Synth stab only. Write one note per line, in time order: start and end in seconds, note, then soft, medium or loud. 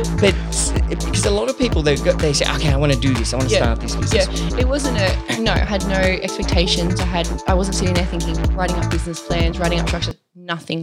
4.84 5.04 A3 loud
4.84 5.04 E4 medium
4.84 5.04 A4 loud
5.80 6.00 A3 medium
5.80 6.00 E4 medium
5.80 6.00 A4 medium
6.28 6.42 A3 medium
6.28 6.42 E4 medium
6.28 6.42 A4 loud
8.68 8.88 A3 loud
8.68 8.88 E4 medium
8.68 8.88 A4 loud
9.64 9.84 A3 medium
9.64 9.84 E4 medium
9.64 9.84 A4 medium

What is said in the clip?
but because a lot of people they go, they say, okay, I want to do this. I want to Yeah. start this Yeah, business. it wasn't a no. I had no expectations. I had I wasn't sitting there thinking, writing up business plans, writing up structures, nothing